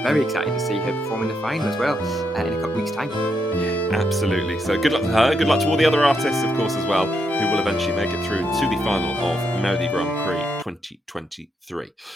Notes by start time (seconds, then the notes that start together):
0.03 C4 E4
0.08 A2 A4 C5
0.46 B2 A4
0.83 C3
1.05 B4
1.21 A2 C5
1.56 G#2 B3 D4 E4
1.61 G#2 G#4 B4
1.99 F2 B4
2.37 E2 G#4
2.74 G#2 B4
3.09 A2 A3 C4 E4 C5
3.14 A2 A4
3.34 D5
3.52 F2 E5
3.89 G2 C5
4.27 F2 B4
4.64 E2 E4 C5
4.86 D5
5.02 F2 E5
5.40 G2 F5
5.78 B2 E5
6.13 C3 C4 E4
6.18 G5
6.55 E5
6.91 E3 G4
7.13 F5
7.31 G5
7.63 F2 A3 C4 F4
7.68 F2 D5
8.06 E5
8.43 C2 A5
8.81 G5
9.15 B3 D4 F4
9.19 B2 F5
9.58 D5
9.94 D3 D4
10.16 E5
10.33 F5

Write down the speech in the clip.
Very excited to see her perform in the final as well uh, in a couple of weeks' time. Yeah, absolutely. So good luck to her. Good luck to all the other artists, of course, as well, who will eventually make it through to the final of Melodi Grand Prix 2023.